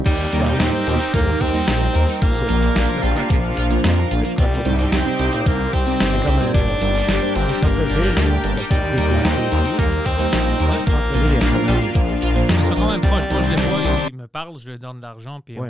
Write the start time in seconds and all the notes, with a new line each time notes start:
0.06 D#2 G3 D#4 G4 A#4 G5, kick, closed hi-hat, crash, cabasa
0.19 closed hi-hat, cabasa
0.33 D#2 G3 A#3 D#4 A#4, closed hi-hat, cabasa
0.46 D#4, closed hi-hat, cabasa
0.59 D#2 C4 D#4, snare, closed hi-hat, cabasa
0.73 G3 A#3 D#4 C5 D#5, closed hi-hat, cabasa
0.87 D#2 A#4, closed hi-hat, cabasa
1.00 D#4, closed hi-hat, cabasa
1.14 D#2 G3 A#3 D#4 A#4, kick, closed hi-hat, cabasa
1.27 closed hi-hat, cabasa
1.41 D#2 C4 A#4, kick, closed hi-hat, cabasa
1.54 G3 A#3 D#4 C5, closed hi-hat, cabasa
1.68 A#1 D#4, snare, closed hi-hat, cabasa
1.81 D#5, closed hi-hat, cabasa
1.95 D#2 A#4, closed hi-hat, cabasa
2.08 G3 A#3 D#4 A#4, closed hi-hat, cabasa
2.22 A#1 A#3 D4 F4 F5, kick, closed hi-hat, cabasa
2.35 closed hi-hat, cabasa
2.49 A#1 A#2 F3 A#3 D4 F4 A#4, closed hi-hat, cabasa
2.62 A#3, closed hi-hat, cabasa
2.76 A#1 A#3, snare, closed hi-hat, cabasa
2.89 A#2 F3 A#3 D4 A#4 C5, closed hi-hat, cabasa
3.03 A#1 G3 F4, closed hi-hat, cabasa
3.17 A#3, closed hi-hat, cabasa
3.30 A#1 A#2 F3 A#3 D4 A#4, kick, closed hi-hat, cabasa
3.44 closed hi-hat, cabasa
3.57 A#1 F4, closed hi-hat, cabasa
3.71 A#2 F3 A#3 D4 C5, closed hi-hat, cabasa
3.84 F2 A#3, snare, closed hi-hat, cabasa
3.98 A#4, closed hi-hat, cabasa
4.11 A#1 F4, closed hi-hat, cabasa
4.25 F3 A#3 D4 A#4, closed hi-hat, cabasa
4.38 C2 G3 C4 D#4 G4 C5 G5, kick, closed hi-hat, cabasa
4.52 closed hi-hat, cabasa
4.65 C2 C3 G3 C4 D#4 G4 C5, closed hi-hat, cabasa
4.79 C4, closed hi-hat, cabasa
4.92 C2 C4, snare, closed hi-hat, cabasa
5.06 C3 G3 C4 D#4 C5 D5, closed hi-hat, cabasa
5.19 C2 G4, closed hi-hat, cabasa
5.33 C4, closed hi-hat, cabasa
5.46 C2 C3 G3 A#3 C4 D#4 C5, kick, closed hi-hat, cabasa
5.60 closed hi-hat, cabasa
5.73 C2 C4 G4, kick, closed hi-hat, cabasa
5.87 C3 G3 C4 D#4 D5, closed hi-hat, cabasa
6.00 G1 C4, snare, closed hi-hat, cabasa
6.14 C5, closed hi-hat, cabasa
6.27 C2 G4, closed hi-hat, cabasa
6.41 G2 G3 C4 D#4 C5, closed hi-hat, cabasa
6.54 G1 G3 D4 G4 A#4 G5, kick, closed hi-hat, cabasa
6.68 closed hi-hat, cabasa
6.81 G1 G2 G3 A#3 D4 A#4, closed hi-hat, cabasa
6.95 G3, closed hi-hat, cabasa
7.08 G1 G3, snare, closed hi-hat, cabasa
7.22 G2 G3 A#3 D4 G4 C5, closed hi-hat, cabasa
7.35 G1 C4 D4, closed hi-hat, cabasa
7.49 G3, closed hi-hat, cabasa
7.63 G1 G2 G3 A#3 D4 A#4, kick, closed hi-hat, cabasa
7.76 closed hi-hat, cabasa
7.90 G1 D4, closed hi-hat, cabasa
8.03 G3, closed hi-hat, cabasa
8.16 D2 G2 G3 A#3 D4 A#4, snare, closed hi-hat, cabasa
8.30 G4, closed hi-hat, cabasa
8.44 G1 G3 A#3 D4 A#4, closed hi-hat, cabasa
8.57 G3, closed hi-hat, cabasa
8.70 D#2 G3 D#4, kick, closed hi-hat, cabasa
8.84 closed hi-hat, cabasa
8.98 D#2 G3 A#3 D#4 A#4, closed hi-hat, cabasa
9.11 D#4, closed hi-hat, cabasa
9.24 D#2 C4 D#4, snare, closed hi-hat, cabasa
9.38 G3 A#3 D#4 C5 D#5, closed hi-hat, cabasa
9.52 D#2 A#4, closed hi-hat, cabasa
9.65 D#4, closed hi-hat, cabasa
9.78 D#2 G3 A#3 D#4 A#4, kick, closed hi-hat, cabasa
9.92 closed hi-hat, cabasa
10.06 D#2 C4 A#4, kick, closed hi-hat, cabasa
10.19 G3 A#3 D#4 C5, closed hi-hat, cabasa
10.33 A#1 D#4, snare, closed hi-hat, cabasa
10.47 D#5, closed hi-hat, cabasa
10.60 D#2 A#4, closed hi-hat, cabasa
10.73 G3 A#3 D#4 A#4, closed hi-hat, cabasa
10.87 A#1 A#3 D4 F4 F5, kick, closed hi-hat, cabasa
11.01 closed hi-hat, cabasa
11.14 A#1 A#2 F3 A#3 D4 F4 A#4, closed hi-hat, cabasa
11.28 A#3, closed hi-hat, cabasa
11.41 A#1 A#3, snare, closed hi-hat, cabasa
11.54 A#2 F3 A#3 D4 A#4 C5, closed hi-hat, cabasa
11.68 A#1 G3 F4, closed hi-hat, cabasa
11.82 A#3, closed hi-hat, cabasa
11.95 A#1 A#2 F3 A#3 D4 A#4, kick, closed hi-hat, cabasa
12.09 closed hi-hat, cabasa
12.22 A#1 F4, closed hi-hat, cabasa
12.35 A#2 F3 A#3 D4 C5, closed hi-hat, cabasa
12.49 F2 A#3, snare, closed hi-hat, cabasa
12.63 A#4, closed hi-hat, cabasa
12.76 A#1 F4, closed hi-hat, cabasa
12.90 F3 A#3 D4 A#4, closed hi-hat, cabasa
13.03 C2 D#3 G3 C4 G4 C5 G5, kick, closed hi-hat, cabasa
13.17 closed hi-hat, cabasa
13.30 C2 C3 G3 C4 D#4 G4 C5, closed hi-hat, cabasa
13.44 C4, closed hi-hat, cabasa
13.57 C2 C4 D4, snare, closed hi-hat, cabasa
13.71 C3 G3 C4 D#4 C5 D5, closed hi-hat, cabasa
13.84 C2 G4, closed hi-hat, cabasa
13.98 C4, closed hi-hat, cabasa